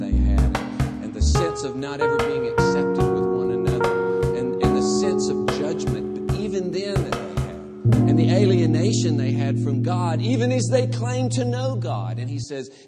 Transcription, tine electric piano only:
0.00 1.37 G#3 soft
0.00 1.36 B3 soft
0.00 1.36 D4 medium
1.35 2.04 G#4 loud
2.01 2.56 A#4 medium
2.58 3.17 F#3 soft
2.58 3.18 C#4 soft
2.58 3.18 F4 medium
2.58 3.00 A#4 medium
2.98 3.84 F#4 medium
3.80 4.66 A#4 medium
4.63 7.88 G#3 medium
4.63 7.88 D4 medium
4.63 7.89 F#4 medium
5.03 6.23 G#4 medium
7.85 10.94 A#2 medium
7.89 10.98 G#3 medium
7.89 11.02 B3 medium
7.97 11.06 D4 medium
8.01 11.10 F4 medium

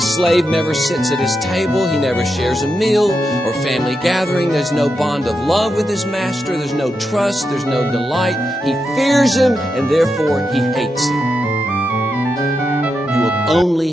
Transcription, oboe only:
0.00 0.26 A4 medium
0.25 2.79 B4 medium
3.07 3.74 C#5 medium
3.78 4.48 A4 medium
4.49 5.20 B4 medium
5.23 5.94 G#4 soft
5.95 6.62 A4 medium
6.70 6.81 G#4 soft
6.93 7.17 A4 soft
7.17 7.41 B4 medium
7.43 7.65 D5 medium
7.66 7.92 E5 medium
7.90 8.12 F#5 medium
8.13 8.63 G5 medium
8.61 8.86 A5 medium
8.85 9.10 B5 medium
9.09 9.33 A5 medium
9.32 9.46 G5 medium
9.45 9.55 F#5 medium
9.56 9.81 E5 medium
9.79 10.05 D5 medium
10.04 10.19 C#5 medium
10.17 10.30 B4 medium
10.28 10.53 F#5 medium
10.52 10.74 G5 medium
10.76 10.86 A5 medium
10.97 11.45 B5 medium
11.44 11.70 C6 medium
11.69 11.91 D6 loud
11.90 12.14 C#6 medium
12.13 12.24 B5 medium
12.25 12.37 A5 medium
12.37 12.58 G5 medium
12.59 12.82 F#5 medium
12.83 12.88 E5 medium
12.95 13.07 D5 medium
13.08 13.53 E5 loud
13.54 13.62 F#5 medium

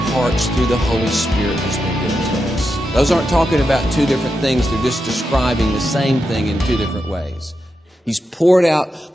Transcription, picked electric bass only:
0.00 0.27 A1 medium
0.32 0.55 A1 medium
0.57 0.80 E1 loud
0.82 1.33 E2 medium
1.32 1.55 C1 loud
1.56 2.03 B0 loud
2.07 2.30 C#1 medium
2.33 2.55 B0 medium
2.58 2.93 B0 medium
2.96 3.30 B0 medium
3.32 3.56 B0 medium
3.58 3.81 A1 medium
3.84 4.55 A1 loud
4.58 4.82 E1 loud
5.34 5.58 C#1 medium
5.59 5.83 F#1 medium
6.60 6.84 B0 medium

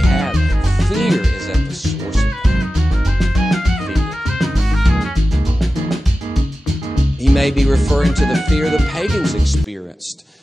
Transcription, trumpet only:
0.06 0.24 F#5 loud
0.23 0.38 D#5 loud
0.37 0.54 C5 medium
0.53 0.68 G#4 medium
0.66 0.83 F#4 medium
0.81 0.97 G#4 medium
0.95 1.13 B4 medium
1.11 1.71 C5 medium
2.16 2.34 C#5 loud
2.32 2.48 B4 loud
2.46 2.64 C5 loud
2.62 2.79 D#4 medium
2.78 2.94 F#4 medium
2.92 3.09 A#4 medium
3.08 3.39 C5 loud
3.37 3.55 G#5 loud
3.54 3.70 F5 loud
3.68 3.80 F#5 loud
3.78 3.89 D#5 medium
3.87 3.99 C5 medium
3.97 4.14 G#4 medium
4.13 4.30 A#4 loud
4.28 4.45 C5 loud
4.44 4.60 D#4 medium
4.58 4.75 F#4 loud
4.74 4.90 A#4 loud
4.89 5.03 G#4 loud
5.05 5.13 C#4 medium
8.00 8.11 C#5 medium
8.10 8.20 F5 medium
8.18 8.36 G#5 loud
8.35 8.50 F#5 medium
8.48 8.65 F5 medium
8.64 8.81 F#5 loud
8.79 8.92 F5 medium
8.90 9.01 D#5 medium
9.00 9.09 C5 medium
9.10 9.28 A#4 medium

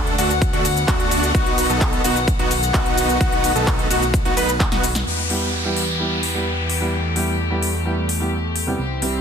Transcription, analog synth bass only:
0.00 0.16 D2 loud
0.18 0.51 D2 medium
0.53 0.86 D2 loud
0.88 1.32 D2 loud
1.35 1.67 B1 loud
1.70 2.02 B1 loud
2.04 2.37 B1 loud
2.39 2.72 B1 loud
2.74 3.18 B1 loud
3.21 3.53 B1 medium
3.55 3.88 B1 loud
3.90 4.23 B1 medium
4.25 4.35 B1 loud
4.37 4.69 B1 loud
4.72 5.04 B1 loud
5.07 8.76 E2 medium
8.79 9.21 C2 medium

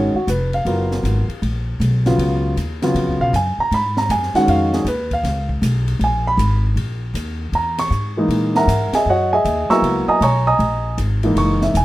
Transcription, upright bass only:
0.00 0.13 G#1 medium
0.14 muted upright bass stroke soft
0.27 0.65 F1 medium
0.65 1.03 F#1 medium
1.03 1.27 G#1 medium
1.28 muted upright bass stroke soft
1.42 1.79 A#1 medium
1.80 2.17 B1 medium
2.18 2.56 C#2 medium
2.57 2.94 D#2 medium
2.94 3.09 F2 medium
3.08 3.19 C#2 medium
3.20 3.32 B1 medium
3.33 3.56 F#2 medium
3.58 muted upright bass stroke soft
3.71 4.08 G#2 medium
4.09 4.33 F#2 medium
4.34 muted upright bass stroke soft
4.47 4.84 F2 medium
4.85 5.22 D#2 medium
5.23 5.61 C#2 medium
5.62 5.99 B1 medium
5.99 6.37 A#1 medium
6.37 6.75 G#1 medium
6.76 7.13 A#1 medium
7.14 7.52 D#2 medium
7.52 7.90 E2 medium
7.90 8.28 G#2 medium
8.28 8.66 A#2 medium
8.67 8.91 G#2 medium
8.92 muted upright bass stroke soft
9.06 9.43 F#2 medium
9.44 9.68 D#2 medium
9.69 muted upright bass stroke soft
9.82 10.06 C#2 medium
10.07 muted upright bass stroke soft
10.21 10.58 B1 medium
10.59 10.96 A#1 medium
10.98 11.35 G#1 medium
11.35 11.73 F#1 medium
11.74 11.85 E1 medium

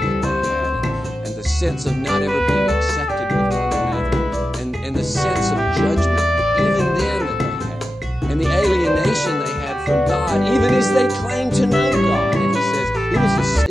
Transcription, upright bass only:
0.02 0.41 C#2 medium
0.43 0.72 D2 medium
0.74 1.03 A1 medium
1.04 1.43 A1 medium
1.45 1.65 D2 medium
1.66 1.84 B1 medium
1.86 2.05 A1 medium
2.07 2.36 G1 medium
2.38 2.67 D2 medium
2.68 3.07 D2 medium
3.10 3.29 G1 medium
3.30 3.69 B1 medium
3.71 4.00 E1 loud
4.02 4.31 B1 medium
4.32 4.71 B1 medium
4.73 4.93 E1 medium
4.94 5.33 E1 medium
5.35 5.65 A1 loud
5.66 5.95 E2 medium
5.96 6.35 E2 medium
6.37 6.57 A1 medium
6.57 6.97 A1 medium
6.98 7.28 D2 medium
7.30 7.59 A1 medium
7.61 8.00 A1 loud
8.02 8.20 B1 medium
8.22 8.41 C2 medium
8.43 8.61 D2 medium
8.64 8.93 D2 medium
8.94 9.53 D3 medium
9.56 10.24 D2 medium
10.27 10.57 G1 medium
10.58 11.17 G2 medium
11.20 11.88 G1 medium
11.91 12.21 A1 loud
12.22 12.81 A2 medium
12.83 13.52 A1 medium
13.55 13.66 D2 loud

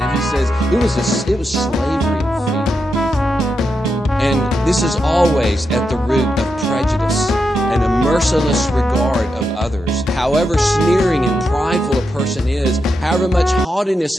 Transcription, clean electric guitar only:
0.14 0.26 G#3 medium
0.14 0.27 B3 loud
0.14 0.27 D#4 medium
0.35 muted clean electric guitar stroke soft
0.60 0.73 G#3 medium
0.60 0.73 C#4 medium
0.60 0.73 E4 medium
1.07 1.19 G#3 medium
1.07 1.20 C#4 medium
1.07 1.20 E4 medium
1.54 1.66 G#3 medium
1.54 1.66 C#4 medium
1.54 1.66 E4 medium
1.74 muted clean electric guitar stroke soft
2.00 2.12 G#3 medium
2.00 2.13 C#4 medium
2.00 2.13 E4 medium
2.21 muted clean electric guitar stroke soft
2.47 2.59 G#3 medium
2.47 2.59 C#4 medium
2.47 2.59 E4 medium
2.93 3.05 G#3 medium
2.93 3.05 C#4 medium
2.93 3.06 E4 medium
3.39 3.51 G#3 medium
3.39 3.51 B3 loud
3.39 3.52 D#4 medium
3.59 muted clean electric guitar stroke soft
3.85 3.97 G#3 medium
3.85 3.97 B3 loud
3.85 3.98 D#4 loud
4.05 muted clean electric guitar stroke soft
4.31 4.43 G#3 medium
4.31 4.44 B3 medium
4.31 4.44 D#4 medium
4.77 4.90 G#3 medium
4.77 4.90 B3 medium
4.77 4.90 D#4 medium
5.24 5.36 G#3 medium
5.24 5.37 C#4 medium
5.24 5.37 E4 medium
5.44 muted clean electric guitar stroke soft
5.70 5.82 G#3 medium
5.70 5.83 C#4 medium
5.70 5.83 E4 loud
5.90 muted clean electric guitar stroke soft
6.16 6.29 G#3 medium
6.16 6.29 C#4 medium
6.16 6.29 E4 loud
6.63 6.75 G#3 medium
6.63 6.76 C#4 medium
6.63 6.76 E4 medium
7.09 7.21 G#3 medium
7.09 7.22 B3 medium
7.09 7.22 D#4 medium
7.29 muted clean electric guitar stroke soft
7.55 7.68 G#3 medium
7.55 7.68 B3 medium
7.55 7.68 D#4 medium
7.75 muted clean electric guitar stroke soft
8.01 8.14 G#3 medium
8.01 8.14 B3 medium
8.01 8.15 D#4 loud
8.48 8.60 G#3 medium
8.48 8.61 B3 medium
8.48 8.61 D#4 medium
8.95 9.07 G#3 medium
8.95 9.07 C#4 medium
8.95 9.07 E4 medium
9.15 muted clean electric guitar stroke soft
9.41 9.53 G#3 medium
9.41 9.53 C#4 medium
9.41 9.54 E4 loud
9.61 muted clean electric guitar stroke soft
9.87 9.99 G#3 medium
9.87 10.00 C#4 medium
9.87 10.00 E4 medium
10.33 10.45 G#3 medium
10.33 10.46 C#4 medium
10.33 10.46 E4 medium
10.79 10.92 G#3 medium
10.79 10.92 B3 medium
10.79 10.93 D#4 medium
11.00 muted clean electric guitar stroke soft
11.26 11.39 G#3 loud
11.26 11.39 B3 medium
11.26 11.39 D#4 loud
11.47 muted clean electric guitar stroke soft
11.72 11.85 G#3 medium
11.72 11.85 B3 medium
11.72 11.86 D#4 medium
12.19 12.31 G#3 medium
12.19 12.32 B3 medium
12.19 12.32 D#4 medium
12.65 12.77 G#3 medium
12.65 12.78 C#4 medium
12.65 12.78 E4 medium
12.85 muted clean electric guitar stroke soft
13.11 13.24 G#3 medium
13.11 13.24 C#4 loud
13.11 13.25 E4 loud
13.32 muted clean electric guitar stroke soft
13.58 13.65 G#3 medium
13.58 13.65 C#4 medium
13.58 13.65 E4 medium

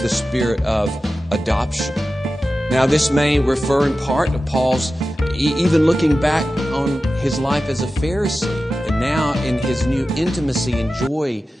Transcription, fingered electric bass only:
0.12 0.51 C2 loud
0.58 0.97 D2 loud
1.04 1.43 E2 loud
1.51 1.90 D2 loud
1.96 2.36 G1 medium
2.43 2.82 A1 loud
2.89 3.28 D2 loud
3.35 3.74 C2 loud
3.82 4.21 C2 loud
4.27 4.66 D2 loud
4.73 5.13 E2 loud
5.19 5.59 D2 loud
5.66 6.05 G1 medium
6.12 6.58 A1 loud
6.58 6.97 C2 medium
7.04 7.43 A1 medium
7.51 7.90 G1 loud
7.97 8.36 D2 loud
8.43 8.82 A#1 medium
8.89 9.28 A1 loud
9.36 9.59 C2 loud
9.65 9.79 D2 loud
9.81 10.20 A1 loud
10.28 10.52 C2 medium
10.57 10.71 A#1 loud
10.73 11.07 A1 loud

